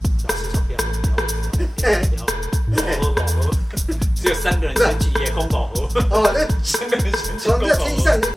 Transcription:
Already playing: A1
0.05 kick, shaker
0.19 shaker
0.29 E1, cross-stick, shaker
0.44 shaker
0.54 kick, shaker
0.79 A1, cross-stick, shaker
0.93 shaker
1.04 kick, shaker
1.18 A1, cross-stick, shaker
1.29 shaker
1.43 shaker
1.53 A1, kick, shaker
1.78 E1, kick, shaker
1.93 A1, shaker
2.03 kick, shaker
2.18 shaker
2.28 E1, cross-stick, shaker
2.43 shaker
2.53 kick, shaker
2.67 A2
2.78 E1, cross-stick, shaker
2.92 shaker
3.02 kick, shaker
3.17 E2, cross-stick, shaker
3.27 shaker
3.42 shaker
3.52 A1, kick, shaker
3.77 E1, kick, shaker
3.91 A1, shaker
4.02 kick, shaker
4.16 shaker
4.26 E1, cross-stick, shaker
4.41 shaker
4.51 kick, shaker
4.76 A1, cross-stick, shaker
4.91 shaker
5.01 kick, shaker
5.15 A1, cross-stick, shaker
5.26 shaker
5.40 shaker
5.50 A1, kick, shaker
5.75 E1, kick, shaker
5.89 A1, shaker
6.00 kick, shaker
6.14 shaker
6.25 E1, cross-stick, shaker
6.39 shaker
6.49 A1, kick, shaker
6.74 cross-stick, shaker
6.89 shaker
6.99 kick, shaker
7.14 cross-stick, shaker
7.24 E1, shaker
7.38 shaker
7.49 A1, kick, shaker
7.73 E1, kick, shaker
7.88 A1, shaker
7.98 kick, shaker
8.13 shaker
8.23 E1, cross-stick, shaker

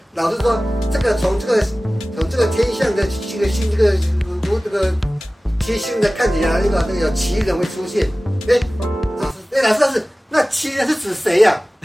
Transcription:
0.39 A1 G3 A3 C4 E4 A4, kick, closed hi-hat
0.82 closed hi-hat
1.01 kick
1.22 snare, closed hi-hat
1.61 A1, kick, closed hi-hat
1.85 A2
2.01 E2, closed hi-hat
2.21 E2, kick
2.39 G3 A3 C4 E4, closed hi-hat
2.43 A4
2.63 kick
2.82 C2, snare, closed hi-hat
3.02 C2, kick
3.22 closed hi-hat
3.44 C2, closed hi-hat
3.62 D2, closed hi-hat
4.02 closed hi-hat
4.21 kick, closed hi-hat
4.43 snare, closed hi-hat
4.82 D2, closed hi-hat
5.03 D3, kick
5.21 A1, closed hi-hat
5.45 A1
5.61 E4 C5, kick, closed hi-hat
5.83 G4 E5
6.02 F1 F4 D5, snare, closed hi-hat
6.24 F1 E4 C5
6.40 G1 G3 A#3 C4 F4 A4, closed hi-hat
6.64 closed hi-hat
6.81 kick, closed hi-hat
7.22 closed hi-hat
7.41 kick
7.63 snare, closed hi-hat
8.02 G1, kick, closed hi-hat
8.26 G2
8.41 D2, closed hi-hat
8.62 D2, kick
8.80 G3 A#3 C4 F4, closed hi-hat
8.84 A4
9.03 kick
9.20 G1 G3 B3 E4 F4 A4, snare, closed hi-hat

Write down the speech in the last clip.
老师说，这个从这个从这个天象的这个星这个我这个天星的看起来，那个那个有奇人会出现。哎，老师，哎，老师老师，那奇人是指谁呀？